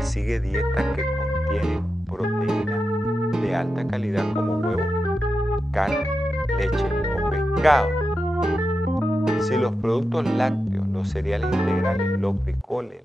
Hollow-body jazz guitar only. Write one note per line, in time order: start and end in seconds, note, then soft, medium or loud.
0.78 0.91 G#3 medium
0.78 0.92 C#4 medium
0.78 0.92 D4 medium
1.63 1.76 F3 medium
1.63 1.76 A3 medium
1.63 1.76 D#4 medium
1.63 1.77 G#4 medium
2.48 2.61 F3 medium
2.48 2.61 A3 medium
2.48 2.62 D#4 medium
2.48 2.61 G#4 medium
3.33 3.87 F3 medium
3.33 3.87 A3 medium
3.33 3.87 D#4 medium
3.33 3.87 G#4 medium
4.17 4.30 F3 medium
4.17 4.30 A3 medium
4.17 4.31 D#4 medium
4.17 4.31 G#4 medium
5.87 6.00 G#3 medium
5.87 6.00 C#4 medium
5.87 6.01 D4 medium
6.72 7.26 F3 medium
6.72 7.26 G#3 medium
6.72 7.26 D4 medium
7.57 7.69 F3 medium
7.57 7.70 G#3 medium
7.57 7.70 D4 medium
8.42 8.55 F3 medium
8.42 8.55 A3 medium
8.42 8.55 D#4 medium
8.42 8.55 G#4 medium
9.27 9.40 F3 medium
9.27 9.40 A3 medium
9.27 9.40 D#4 medium
9.27 9.40 G#4 medium
10.26 10.51 G3 medium
10.26 10.52 C4 medium
10.26 10.52 D#4 medium
11.52 11.78 D3 medium
11.52 11.78 F#3 medium
11.52 11.79 C4 medium
11.52 11.79 D#4 medium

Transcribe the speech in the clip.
sigue dietas que contienen proteínas de alta calidad como huevo, carne, leche o pescado. Si los productos lácteos, los cereales integrales, los frijoles,